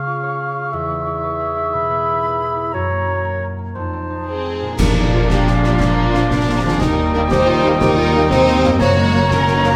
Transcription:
Already playing: C#3 G#3 C#4 G#4 C#5 F5 C#6
0.07 F4
0.23 C#5
0.40 G#4
0.56 F4
0.73 E2 E3 G#4 E5
0.90 B3
1.06 E4
1.23 B4
1.40 G#4
1.57 E4
1.73 B2 B5
1.90 B3
2.08 E4
2.24 B4
2.40 G#4
2.57 E4
2.72 F#2 F#3 F#4 C#5 A#5
2.90 A#3
3.07 C#4
3.24 A#4
3.41 C#4
3.59 A#3
3.74 F2 F3 D#4 C5 A5
3.93 C4
4.10 D#4
4.27 C4 G#4 C5
4.45 A3
4.62 A#2 D#4
4.66 A#3
4.71 D4
4.75 A#1 A#2 F3 D4 A#4 F5, concert bass drum, crash
4.79 A#2 D4 D5, concert bass drum, snare, crash
4.96 D#4
5.13 F3 D4 F4
5.30 A#3 D4 G4, concert bass drum, snare
5.47 snare
5.55 C4 G#4
5.63 F3 A#3 D4 G4, snare
5.80 A#3 D4 F4, concert bass drum, snare
6.14 F3 D4, snare
6.31 D4 A#4, concert bass drum, snare
6.56 A#3 G4
6.63 D#3 F3 C4 D4 G#4
6.68 A#3
6.73 G4
6.77 G3 A#3 A#4 D#5
6.81 D#2 D#4 A#4 G5, concert bass drum, snare
7.14 G3 A#3 D4 A#4
7.30 D#4 G4 C5, concert bass drum, snare
7.47 F4
7.64 G3 A#3 D#4
7.81 D#4 G4 A#4, concert bass drum, snare
7.97 F4
8.15 G3 A#3 D#4
8.30 C4 D#4 C5, concert bass drum, snare
8.48 snare
8.63 F#2 G3 A#3, snare
8.67 A#3
8.72 A#4
8.80 F#1 F#2 F#3 A#3 F#4 C#5 A#5, concert bass drum, snare
8.98 G#3
9.13 F#3 A#3
9.30 C#4 A#4, concert bass drum, snare
9.47 snare
9.55 D#4 C5
9.64 F#3 A#3 C#4 A#4, snare

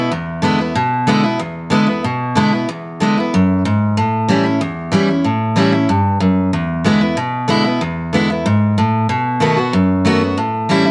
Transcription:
Already playing: B3 E4
0.11 E2
0.42 D3 G#3 B3 E4
0.58 B3 E4
0.75 B2
1.07 D3 G#3 B3 E4
1.24 B3 E4
1.39 E2
1.70 D3 G#3 B3 E4
1.87 B3 E4
2.04 B2
2.35 D3 G#3 B3 E4
2.52 B3 E4
2.69 E2
3.00 D3 G#3 B3 E4
3.17 B3 E4
3.34 F#2
3.65 G#2
3.97 A2
4.28 E3 G3 C#4 E4
4.44 C#4 E4
4.61 E2
4.92 E3 G3 C#4 E4
5.08 C#4 E4
5.24 A2
5.56 E3 G3 C#4 E4
5.72 C#4 E4
5.89 G2
6.20 F#2
6.53 E2
6.84 D3 G#3 B3 E4
7.01 B3 E4
7.17 B2
7.48 D3 G#3 B3 E4
7.64 B3 E4
7.81 E2
8.13 D3 G#3 B3 E4
8.30 B3 E4
8.46 G#2
8.78 A2
9.09 B2
9.40 D#3 A3 B3 F#4
9.57 B3 F#4
9.73 F#2
10.05 D#3 A3 B3 F#4
10.21 B3 F#4
10.38 A2
10.69 E3 G3 C#4 E4
10.85 E4

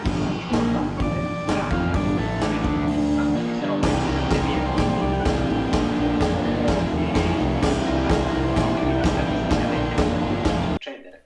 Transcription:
0.05 G1 G2 D3 G3, kick, crash
0.28 muted overdriven electric guitar stroke
0.50 A#1 A#2 F3 A#3, snare, open hi-hat
0.75 G1 G2 D3
0.97 G1 G2 D3 C#5, kick, open hi-hat
1.02 D5
1.23 muted overdriven electric guitar stroke, muted fingered electric bass stroke
1.47 G1 G2 D3, snare, open hi-hat
1.71 F2 F3 C4 F4 F5, kick
1.94 G1 G2 D3 G3 D5, kick, open hi-hat
2.17 A1 A2 E3 A3 A4
2.41 A3 D4, snare, open hi-hat
2.64 D2 D3 A3 D4, kick
2.87 open hi-hat
3.35 A#2 F3 A#3
3.59 G2 D3 G3
3.82 C2 C3 E3 G3 C4 D4 G4, kick, snare, crash
3.94 G4
4.05 C2 G3 C4 G4 A#4
4.17 G4
4.30 C2 E3 G3 C4 G4 A#4, kick, snare, open hi-hat
4.42 C5
4.53 C2 G3 C4 G4 A#4
4.66 C5
4.77 A#2 D5, kick, snare, open hi-hat
4.89 C5
5.01 C2 D5
5.13 G5
5.20 F#5 G5
5.25 C2 C3 E3 G3 C4 G4, kick, snare, open hi-hat
5.48 A1 G3 C4 G4
5.72 A#1 A#2 D3 A#3 D4 F4, kick, snare, open hi-hat
5.96 A#1 A#3 D4 F4
6.20 F2 D3 A#3 D4 F4, kick, snare, open hi-hat
6.44 G1 A#3 D4 F4
6.67 F1 F2 C3 F3 A3 C4 F4, kick, snare, open hi-hat
6.91 D#2
7.15 F2 C3 F3 A3 C4 F4, kick, snare, open hi-hat
7.37 C2 F3 A3 C4 F4
7.61 C2 C3 E3 G3 C4 D4 E4, kick, snare, crash
7.72 G4
7.84 C2 G3 C4 E4 A#4
7.97 G4
8.07 C2 E3 G3 C4 E4 A#4, kick, snare, open hi-hat
8.20 C5
8.30 C4 E4 A#4
8.35 C2 G3
8.43 C5
8.53 A#2 D5, kick, open hi-hat
8.57 snare
8.64 C5
8.77 D5
8.82 C2
8.91 G5
9.00 C3 E3 F#5 G5, kick
9.04 C2 G3 C4 E4, snare, open hi-hat
9.26 A1 G3 C4 E4
9.49 A#1 A#2 D3 A#3 D4 F4, kick, snare, open hi-hat
9.73 A#1 A#3 D4 F4
9.97 F2 D3 A#3 D4 F4, kick, snare, open hi-hat
10.21 G1 A#3 D4 F4
10.44 F1 F2 C3 F3 A3 C4 F4, kick, snare, open hi-hat
10.70 D#2

